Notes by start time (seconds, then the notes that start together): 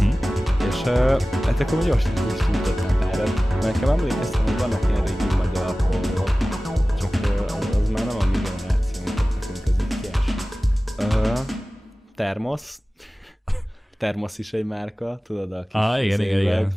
Already playing: E4 A4 C#5 F#5
0.12 F#1, closed hi-hat
0.23 F#2 A3 C#4 E4 F#4, cross-stick, snare, open hi-hat, shaker
0.36 F#2, closed hi-hat, shaker
0.47 F#2, kick, clap, closed hi-hat, shaker
0.60 F#3 A3 C#4 E4 F#4, cross-stick, snare, closed hi-hat
0.71 E3, clap, open hi-hat, shaker
0.85 F#2, closed hi-hat, shaker
0.96 F#1 A3 C#4 E4 F#4, kick, cross-stick, closed hi-hat, shaker
1.09 F#2, closed hi-hat
1.20 F#2, open hi-hat, shaker
1.33 F#2 A3 C#4 E4 F#4, cross-stick, snare, closed hi-hat, shaker
1.44 F#3, kick, clap, closed hi-hat, shaker
1.57 E3, closed hi-hat
1.68 F#2 A3 C#4 E4 F#4, cross-stick, open hi-hat, shaker
1.81 F#1, closed hi-hat, shaker
1.92 F#2, kick, closed hi-hat, shaker
2.05 F#2, cross-stick, snare, closed hi-hat
2.17 F#2 A3 C#4 E4 F#4, snare, open hi-hat, shaker
2.30 F#3, closed hi-hat, shaker
2.41 E3, kick, cross-stick, clap, closed hi-hat, shaker
2.54 F#2 A3 C#4 E4 F#4, snare, closed hi-hat
2.65 F#1, clap, open hi-hat, shaker
2.78 F#2, cross-stick, closed hi-hat, shaker
2.89 F#2 A3 C#4 E4 F#4, kick, closed hi-hat, shaker
3.02 F#2, closed hi-hat
3.13 F#3 A3 C#4 E4 F#4, cross-stick, open hi-hat, shaker
3.26 F#2, snare, closed hi-hat, shaker
3.38 F#3, kick, clap, closed hi-hat, shaker
3.51 F#2 A3 C#4 E4 F#4, cross-stick, closed hi-hat
3.62 B2, open hi-hat, shaker
3.75 E2, snare, closed hi-hat, shaker
3.86 F#2, kick, closed hi-hat, shaker
3.99 F#3, cross-stick, closed hi-hat
4.10 E3 A3 C#4 E4 F#4, snare, open hi-hat, shaker
4.23 F#2, closed hi-hat, shaker
4.34 F#1, kick, cross-stick, clap, closed hi-hat, shaker
4.47 F#2 A3 C#4 E4 F#4, snare, closed hi-hat
4.59 F#2, clap, open hi-hat, shaker
4.72 F#2, cross-stick, closed hi-hat, shaker
4.83 F#3 A3 C#4 E4 F#4, kick, closed hi-hat, shaker
4.96 E3, closed hi-hat
5.07 F#2, cross-stick, open hi-hat, shaker
5.20 F#1 A3 C#4 E4 F#4, snare, closed hi-hat, shaker
5.31 F#2, kick, clap, closed hi-hat, shaker
5.44 F#2, cross-stick, closed hi-hat
5.55 F#2 A3 C#4 E4 F#4, open hi-hat, shaker
5.68 F#3, closed hi-hat, shaker
5.79 E3, kick, cross-stick, closed hi-hat, shaker
5.93 F#2, snare, closed hi-hat
6.04 F#1, snare, open hi-hat, shaker
6.17 F#2, cross-stick, closed hi-hat, shaker
6.28 F#2, kick, clap, closed hi-hat, shaker
6.41 F#2, snare, closed hi-hat
6.52 F#3, cross-stick, clap, open hi-hat, shaker
6.65 E3, closed hi-hat, shaker
6.76 F#2, kick, closed hi-hat, shaker
6.89 F#1, cross-stick, closed hi-hat
7.00 F#2, open hi-hat, shaker
7.13 F#2, snare, closed hi-hat, shaker
7.25 F#2, kick, cross-stick, clap, closed hi-hat, shaker
7.38 F#3, closed hi-hat
7.49 E3, open hi-hat, shaker
7.62 F#2, cross-stick, snare, closed hi-hat, shaker
7.73 kick, closed hi-hat, shaker
7.86 closed hi-hat
7.97 cross-stick, snare, open hi-hat, shaker
8.10 closed hi-hat, shaker
8.21 kick, clap, closed hi-hat, shaker
8.34 cross-stick, snare, closed hi-hat
8.46 clap, open hi-hat, shaker
8.59 closed hi-hat, shaker
8.70 kick, cross-stick, closed hi-hat, shaker
8.83 closed hi-hat
8.94 open hi-hat, shaker
9.07 cross-stick, snare, closed hi-hat, shaker
9.18 kick, clap, closed hi-hat, shaker
9.31 closed hi-hat
9.42 cross-stick, open hi-hat, shaker
9.55 closed hi-hat, shaker
9.67 kick, closed hi-hat, shaker
9.80 cross-stick, snare, closed hi-hat
9.91 snare, open hi-hat, shaker
10.04 closed hi-hat, shaker
10.15 kick, cross-stick, clap, closed hi-hat, shaker
10.28 snare, closed hi-hat
10.39 clap, open hi-hat, shaker
10.52 cross-stick, closed hi-hat, shaker
10.63 kick, closed hi-hat, shaker
10.76 closed hi-hat
10.88 cross-stick, open hi-hat, shaker
11.01 snare, closed hi-hat, shaker
11.12 kick, clap, closed hi-hat, shaker
11.25 cross-stick, snare, closed hi-hat
11.36 open hi-hat, shaker
11.49 snare, closed hi-hat, shaker